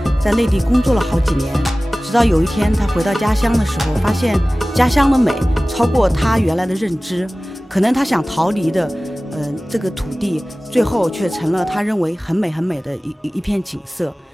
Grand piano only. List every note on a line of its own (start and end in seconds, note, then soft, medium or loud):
6.48 8.06 A3 medium
6.48 8.06 C#4 medium
6.48 8.06 D#4 medium
6.48 8.07 F#4 medium
8.09 8.63 D3 medium
8.09 8.63 A3 medium
8.09 8.63 C4 medium
8.09 8.62 E4 medium
8.09 8.63 F4 medium
8.62 10.72 C#3 medium
8.62 10.73 B3 medium
8.62 10.73 D#4 medium
8.62 10.74 E4 medium
8.62 8.71 G4 medium
8.71 10.77 G#4 medium
10.76 11.79 D#3 medium
10.76 11.79 A3 medium
10.76 11.79 C#4 medium
10.76 11.79 D#4 medium
10.76 11.79 G#4 medium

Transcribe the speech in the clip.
在内地工作了好几年，直到有一天他回到家乡的时候，发现家乡的美超过他原来的认知，可能他想逃离的，嗯，这个土地，最后却成了他认为很美很美的一一片景色。